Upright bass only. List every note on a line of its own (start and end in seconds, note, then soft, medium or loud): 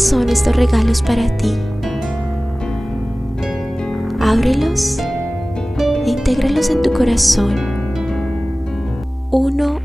0.00 0.21 A1 medium
0.26 1.00 C#2 medium
1.06 1.23 G#1 medium
1.25 1.79 G#1 medium
1.82 2.56 C#2 medium
2.60 2.79 A1 medium
2.81 3.35 A1 medium
3.40 4.14 F#2 medium
4.17 4.36 C#2 medium
4.36 4.91 C#2 medium
4.96 5.70 F2 medium
5.75 5.92 C2 medium
5.94 6.49 C2 medium
6.53 7.27 E2 medium
7.31 7.49 B1 medium
7.50 8.05 B1 medium
8.10 8.83 E2 medium
8.88 9.04 B1 medium